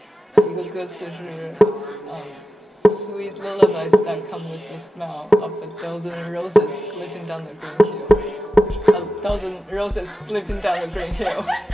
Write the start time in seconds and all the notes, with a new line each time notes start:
0.38 cross-stick
1.61 cross-stick
2.85 cross-stick
3.62 cross-stick
3.93 cross-stick
5.32 cross-stick
6.56 cross-stick
7.80 cross-stick
8.11 cross-stick
8.57 cross-stick
8.88 cross-stick